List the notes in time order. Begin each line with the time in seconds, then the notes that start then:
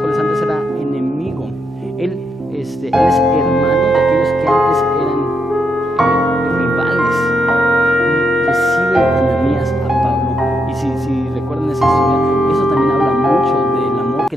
Already playing: C2 G#4
0.13 G#3
0.69 C4 F4
1.26 C2
1.82 G3
2.39 C4 E4
2.93 F1 F2 C5 F5 G#5
3.45 F3
3.95 C4 A#5
4.47 G#4 F5 G#5 C6
4.99 F4 G4
5.49 G#4
5.99 F1 F2 A#4 F5 A#5 C#6
6.51 F3
6.99 A#3 C6
7.48 A#4 C#5 F5 A#5
7.99 F4
8.48 A#4 F5
8.95 E1 E2 C5 E5 G5
9.44 G3
9.89 C4 G#5
10.38 G4 E5 G5 A#5
10.86 C4
11.35 G4
11.81 F1 F2 F5 G#5 C6
12.31 G#3
12.77 C4 A#5
13.00 G5
13.24 F4 C5 F5 G#5
13.72 G#4
14.19 F4 G#5